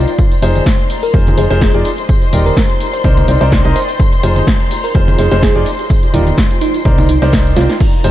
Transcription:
Already playing: D#4 F4 C5 D5 A#5 C6
0.08 closed hi-hat, tambourine
0.19 F4 C5 C6, kick, closed hi-hat, tambourine
0.31 closed hi-hat, tambourine
0.42 F1 D#4 F4 G#4 C5, open hi-hat, tambourine
0.55 closed hi-hat, tambourine, high conga
0.66 D#5, kick, snare, closed hi-hat, tambourine
0.79 closed hi-hat
0.90 open hi-hat, tambourine
1.03 A#4 G#5, closed hi-hat, tambourine
1.14 F1 D#4 F4 G#4 C5, kick, closed hi-hat, tambourine
1.27 closed hi-hat, tambourine, high conga
1.38 F1 D#4 F4 G#4 C5, open hi-hat, tambourine
1.51 F1 D#4 F4 G#4 C5, snare, closed hi-hat, tambourine
1.61 G#4, kick, snare, closed hi-hat, tambourine
1.74 F1 D#4 F4 G#4 D5, closed hi-hat
1.85 open hi-hat, tambourine
1.98 closed hi-hat, tambourine
2.09 D#4, kick, closed hi-hat, tambourine
2.22 D5, closed hi-hat, tambourine
2.33 D#1 D#4 G4 A#4 D5, open hi-hat, tambourine
2.42 A#4 G5
2.46 closed hi-hat, tambourine, high conga
2.57 kick, snare, closed hi-hat, tambourine
2.70 closed hi-hat
2.80 open hi-hat, tambourine
2.93 C5, closed hi-hat, tambourine
3.04 C2 D#4 A#4 C5 D5, kick, closed hi-hat, tambourine
3.17 closed hi-hat, tambourine, high conga
3.28 C2 D#4 A#4 C5 D5, open hi-hat, tambourine
3.34 A#5
3.41 C2 D#4 A#4 C5 D5, closed hi-hat, tambourine
3.52 kick, snare, closed hi-hat, tambourine
3.65 C2 D#4 A#4 C5 D#5, closed hi-hat
3.76 C5, open hi-hat, tambourine
3.89 closed hi-hat, tambourine
4.00 F4, kick, closed hi-hat, tambourine
4.13 closed hi-hat, tambourine
4.23 F1 D#4 F4 G#4 C5, open hi-hat, tambourine
4.36 closed hi-hat, tambourine, high conga
4.47 kick, snare, closed hi-hat, tambourine
4.60 D#5, closed hi-hat
4.71 open hi-hat, tambourine
4.84 A#4 G#5, closed hi-hat, tambourine
4.95 F1 D#4 F4 G#4 C5, kick, closed hi-hat, tambourine
5.08 closed hi-hat, tambourine, high conga
5.19 F1 D#4 F4 G#4 C5, open hi-hat, tambourine
5.31 F1 D#4 F4 G#4 C5, snare, closed hi-hat, tambourine
5.42 G#4, kick, snare, closed hi-hat, tambourine
5.55 F1 D#4 F4 G#4 D5, closed hi-hat
5.66 open hi-hat, tambourine
5.79 closed hi-hat, tambourine
5.90 D#4, kick, closed hi-hat, tambourine
6.03 closed hi-hat, tambourine
6.14 D#1 D#4 F4 G4 A#4 D5, open hi-hat, tambourine, high conga
6.23 D5 G5
6.27 closed hi-hat, tambourine, high conga
6.38 kick, snare, closed hi-hat, tambourine
6.50 closed hi-hat, tambourine
6.61 D#4, open hi-hat, tambourine
6.74 closed hi-hat, tambourine
6.85 C2 D#4 A#4 C5 D5, kick, closed hi-hat, tambourine
6.98 D#4, closed hi-hat, tambourine, high conga
7.09 D#4, open hi-hat, tambourine
7.15 A#5
7.22 C2 D#4 A#4 C5 D5, snare, closed hi-hat, tambourine
7.33 kick, snare, closed hi-hat, tambourine
7.46 closed hi-hat, tambourine
7.56 C2 D#4 F4 A#4 C5 D5, snare, open hi-hat, tambourine
7.70 snare, closed hi-hat, tambourine
7.80 F4 A#4 A#5, kick, closed hi-hat, tambourine, crash
7.93 closed hi-hat, tambourine
8.04 F1 D#4 F4 G#4 C5, open hi-hat, tambourine

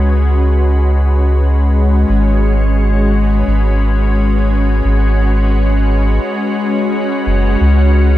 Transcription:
Already playing: C#2 G#3 C#4 F#4 B4
2.09 G#1
2.14 C#4
2.58 F#4
2.93 B4
3.47 G#1
4.84 G#1
7.26 F#1
7.61 C#2

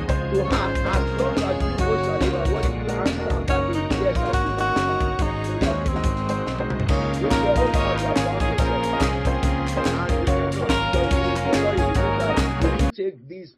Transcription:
Already playing: G#4 C5
0.07 C#2 C#3 F3 G#3 C4 C#4 F4 G#4 C5, kick, closed hi-hat
0.35 closed hi-hat
0.44 C#5
0.51 G#1 G#3 C#4 F4 C5, kick, snare, closed hi-hat
0.75 kick, closed hi-hat
0.84 G#3 C#4 F4 C5, snare
0.93 C2 A#4, kick, closed hi-hat
1.06 snare
1.18 G#3 C#4 F4 A#4, closed hi-hat
1.37 E1 G#4, snare, closed hi-hat
1.48 G#3 C#4 F4 C#5
1.60 F1 G#4, kick, closed hi-hat
1.77 F#1 D#3 A#3 D#4 F#4 A#4 C#5, kick, closed hi-hat
2.03 closed hi-hat
2.21 C#2 A#3 D#4 F#4 C5, kick, snare, closed hi-hat
2.45 kick, closed hi-hat
2.54 A#3 D#4 F#4 C#5, snare
2.63 A#1 A#2 D3 G#3 G#4 D5, kick, closed hi-hat
2.88 G#3 D4 F#4 A#4, closed hi-hat
3.05 E1, snare, closed hi-hat
3.18 G#3 D4 F#4 A#4
3.30 F1, kick, closed hi-hat
3.47 F#1 D#3 A#3 C#4 D#4 F#4 C#5 D#5, kick, closed hi-hat
3.73 D#4, closed hi-hat
3.90 A#1 A#3 C#4 D#4 F#4 C#5, kick, snare, closed hi-hat
4.15 F4, kick, closed hi-hat
4.25 A#3 D#4 F#4 C#5, snare
4.33 G#1 F#4, kick, closed hi-hat
4.45 snare
4.57 A#3 D#4 F#4 C#5, closed hi-hat
4.76 F#1, snare, closed hi-hat
4.88 A#3 D#4 F#4 D#5
5.00 G1, kick, closed hi-hat
5.18 G#1 G#2 G#3 D#4 F#4 G#4 C#5 D#5, kick, closed hi-hat
5.44 closed hi-hat
5.61 D#2 G#3 C#4 D#4 F#4 C5, kick, snare, closed hi-hat
5.86 C4, kick, closed hi-hat
5.95 G#3 D#4 F#4 D#5, snare
6.04 G#1 G#2 D#3 C4 G#4 C5 D#5, kick, closed hi-hat
6.16 snare
6.28 G#3 D#4 F#4 C5, closed hi-hat
6.46 B1, snare
6.59 G#3 D#4 F#4 C5, high tom
6.70 C2, mid tom
6.80 floor tom
6.88 C#2 C#3 D#3 A#3 C#4 D#4 F4 G#4 C#5, kick, crash, tambourine
7.14 closed hi-hat, tambourine
7.22 A#3 D#4 F4 G#4 C#5
7.30 A#1 D#4 F4 A#4, kick, snare, clap, closed hi-hat, tambourine
7.56 A#3 D#4 F4 G#4 D#5, kick, closed hi-hat, tambourine
7.65 snare
7.73 G#1 A#3 D#4 F4 G#4 A#4 C#5 D#5, kick, closed hi-hat, tambourine
7.98 A#4, clap, closed hi-hat, tambourine
8.08 A#3 D#4 F4 G#4 C#5
8.15 G#1 G#4, snare, clap, closed hi-hat, tambourine
8.40 A1 A#3 D#4 F4 G#4 C#5, kick, closed hi-hat, tambourine
8.58 A#1 A#2 F3 A#3 C#4 F4 G#4 A#4 C5, kick, closed hi-hat, tambourine
8.83 closed hi-hat, tambourine
8.92 A#3 C#4 F4 G#4 D#5
9.00 C2 G#4, kick, snare, clap, closed hi-hat, tambourine
9.25 A#3 C4 C#4 F4 G#4 C5, kick, closed hi-hat, tambourine
9.43 C#2 A#3 C#4 F4 G#4 A#4, kick, closed hi-hat, tambourine
9.67 clap, closed hi-hat, tambourine
9.76 A#3 C#4 F4 G#4 C5
9.85 E1, snare, clap, closed hi-hat, tambourine
10.09 F1 A#3 C#4 F4 G#4 A#4, kick, closed hi-hat, tambourine
10.26 F#1 F#3 A#3 C#4 F4 F#4 C#5, kick, closed hi-hat, tambourine
10.52 closed hi-hat, tambourine
10.60 A#3 C#4 F4 F#4 A#4
10.69 G#1 C#4 F4 A#4, kick, snare, clap, closed hi-hat, tambourine
10.93 F#1 A#3 C#4 F4 F#4 A#4, kick, closed hi-hat, tambourine
11.02 snare
11.11 F1 A#3 C#4 F4 F#4 A#4 C#5, kick, closed hi-hat, tambourine
11.23 snare
11.35 A#4, clap, closed hi-hat, tambourine
11.45 A#3 C#4 F4 F#4 C#5
11.53 F#1 G#4, snare, clap, closed hi-hat, tambourine
11.77 G1 A#3 C#4 F4 F#4 G#4 C#5, kick, closed hi-hat, tambourine
11.95 G#1 G#2 F#3 A#3 C#4 D#4 F#4 G#4 A#4 C#5, kick, closed hi-hat, tambourine
12.20 closed hi-hat, tambourine
12.28 A#3 D#4 F#4 G#4 D#5
12.37 C2 G#4, kick, snare, clap, closed hi-hat, tambourine
12.62 A#3 B3 D#4 F4 F#4 G#4 C5, kick, closed hi-hat, tambourine
12.79 C#2 C#3 F3 B3 C#4 F4 G#4 C#5, kick, closed hi-hat, tambourine

